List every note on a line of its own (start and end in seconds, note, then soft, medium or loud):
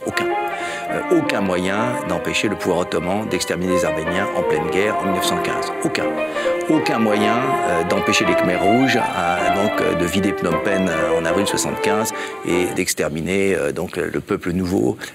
0.00 0.11 C5 medium
0.00 0.11 C5 soft
0.00 0.11 G5 soft
0.10 1.27 F2 medium
0.10 0.30 F4 loud
0.10 0.29 D5 medium
0.10 0.29 F5 medium
0.10 0.30 F5 medium
0.10 0.31 F5 medium
0.30 0.50 G#4 medium
0.30 0.47 D5 medium
0.30 0.47 F5 medium
0.30 0.50 G#5 medium
0.48 0.54 G4 medium
0.48 0.66 D5 medium
0.48 0.67 F5 medium
0.48 0.70 F5 medium
0.48 0.60 G5 medium
0.59 0.67 F4 medium
0.59 0.88 F5 medium
0.68 0.87 D5 medium
0.68 0.87 F5 medium
0.68 0.89 G#5 medium
0.88 0.92 D#4 medium
0.88 1.05 D5 medium
0.88 0.98 D#5 medium
0.88 1.05 F5 medium
0.88 1.07 F5 medium
0.97 1.27 D4 medium
0.97 1.27 D5 medium
1.06 1.27 D5 medium
1.06 1.26 F5 medium
1.06 1.28 G#5 medium
1.25 2.01 F#2 medium
1.25 1.37 C4 medium
1.25 1.36 C5 medium
1.25 1.63 C5 medium
1.25 1.63 D#5 medium
1.25 1.64 A5 medium
1.36 1.45 B3 medium
1.36 1.65 B4 medium
1.65 1.70 C4 medium
1.65 1.75 C5 medium
1.65 2.03 C5 medium
1.65 2.03 D#5 medium
1.65 2.04 A5 medium
1.73 2.05 D4 medium
1.73 2.04 D5 medium
2.03 2.44 A2 medium
2.03 2.15 D#4 medium
2.03 2.44 C5 medium
2.03 2.14 D#5 medium
2.03 2.44 D#5 medium
2.03 2.45 A5 medium
2.14 2.26 B3 medium
2.14 2.25 B4 medium
2.24 2.46 C4 medium
2.24 2.45 C5 medium
2.44 3.25 G2 medium
2.44 2.86 G#3 medium
2.44 2.86 G#4 medium
2.44 2.85 C5 medium
2.44 2.84 D#5 medium
2.44 2.86 G5 medium
2.85 3.47 G3 medium
2.85 3.45 G4 soft
2.85 3.26 C5 medium
2.85 3.25 D#5 medium
2.85 3.05 C6 medium
3.08 3.27 A#5 medium
3.26 3.46 G2 medium
3.26 3.46 B4 soft
3.26 3.46 D5 soft
3.26 3.47 B5 medium
3.49 3.68 C6 medium
3.66 3.74 C2 loud
3.66 3.85 C4 medium
3.66 3.85 C5 loud
3.66 3.85 C5 medium
3.86 4.05 D#2 medium
3.86 4.05 D#4 medium
3.86 3.94 D#5 loud
3.86 4.07 D#5 medium
4.05 4.15 D2 medium
4.05 4.15 D4 medium
4.05 4.42 F4 medium
4.05 4.10 D5 loud
4.05 4.16 D5 medium
4.15 4.24 C2 medium
4.15 4.24 C4 medium
4.15 4.44 C5 medium
4.15 4.46 C5 medium
4.44 4.55 A#1 medium
4.44 4.49 A#3 medium
4.44 4.84 D#4 medium
4.44 4.54 A#4 loud
4.44 4.55 A#4 medium
4.54 4.64 G#1 medium
4.54 4.64 G#3 medium
4.54 4.59 G#4 medium
4.54 4.61 G#4 medium
4.64 4.83 G1 medium
4.64 4.84 G3 medium
4.64 4.83 G4 medium
4.64 4.74 G4 medium
4.84 5.99 F1 loud
4.84 5.99 F3 medium
4.84 5.22 D4 medium
4.84 5.96 F4 loud
4.84 5.97 F4 medium
5.23 5.99 G4 medium
5.98 6.30 D#2 medium
5.98 6.16 C4 medium
5.98 6.36 D#4 medium
5.98 6.16 G4 medium
5.98 6.06 C5 loud
5.98 6.07 C5 medium
6.17 6.25 D#5 loud
6.17 6.26 D#5 medium
6.36 6.74 F4 medium
6.36 6.40 D5 loud
6.36 6.46 D5 medium
6.45 6.53 C5 loud
6.45 6.75 C5 medium
6.73 7.51 G4 medium
6.73 6.83 A#4 loud
6.73 6.84 A#4 medium
6.83 6.93 G#4 medium
6.83 6.88 G#4 medium
6.93 7.12 G4 loud
6.93 7.02 G4 medium
7.12 7.44 G#1 medium
7.12 7.30 C4 medium
7.12 7.30 D#4 medium
7.12 7.86 F4 loud
7.12 7.87 F4 medium
7.50 8.25 G#4 medium
7.87 7.97 C5 loud
7.87 7.91 C5 medium
7.96 8.04 D5 medium
7.96 8.24 D5 loud
8.24 8.57 C2 loud
8.24 8.43 G3 medium
8.24 8.62 E4 medium
8.24 8.43 E4 medium
8.24 8.53 E5 loud
8.24 8.32 E5 medium
8.52 8.80 F5 loud
8.52 8.81 F5 loud
8.63 9.38 C4 medium
8.81 9.00 G5 loud
9.00 9.09 A5 loud
9.00 9.04 A5 loud
9.09 9.17 G5 loud
9.09 9.37 G5 loud
9.37 9.69 B1 loud
9.37 9.55 G3 medium
9.37 10.11 D4 medium
9.37 9.55 F4 medium
9.37 9.47 F5 loud
9.48 9.75 E5 loud
9.75 10.13 D5 loud
9.75 10.12 D5 medium
10.13 10.50 G4 medium
10.50 10.83 C2 medium
10.50 10.68 C4 medium
10.50 10.68 E4 medium
10.50 11.66 E4 medium
10.50 10.58 C5 loud
10.50 10.60 C5 loud
10.70 10.89 E5 medium
10.70 10.79 E5 loud
10.90 10.93 D5 medium
10.90 10.99 D5 loud
11.00 11.09 C5 medium
11.09 11.17 B4 medium
11.09 11.18 B4 loud
11.28 11.62 F1 medium
11.28 11.47 C4 medium
11.28 11.47 F4 medium
11.28 11.38 C5 medium
11.28 11.32 C5 loud
11.38 11.48 B4 medium
11.38 11.43 B4 medium
11.48 11.68 A4 medium
11.48 11.58 A4 medium
11.69 12.04 G1 medium
11.69 11.88 C4 medium
11.69 11.88 D4 medium
11.69 12.06 D4 medium
11.69 12.09 A4 medium
11.69 12.10 A4 loud
12.11 12.19 D4 medium
12.11 12.51 G4 medium
12.11 12.52 G4 medium
12.31 12.39 F4 medium
12.51 12.77 G1 medium
12.51 12.59 G3 medium
12.51 12.70 B3 medium
12.51 12.70 D4 medium
12.51 12.61 E4 medium
12.51 12.60 G4 medium
12.51 12.77 G5 medium
12.61 12.77 D4 medium